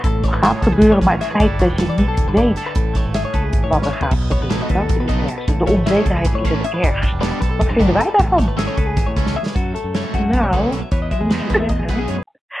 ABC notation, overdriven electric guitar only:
X:1
M:7/8
L:1/8
Q:1/4=154
K:F#dor
V:1 name="Overdriven electric guitar"
z6 z | z6 z | z6 z | z2 [F,B,DA] z2 [F,B,DA] z |
z2 [A,CEA] z2 [A,CEA] z | z2 [=G,B,=D=G] z2 [G,B,DG] z | z2 [A,CEA] z2 [A,CEA] z | z2 [F,A,CA] z2 [F,A,CA] z |
z2 [G,B,EG] z2 [G,B,EG] z |]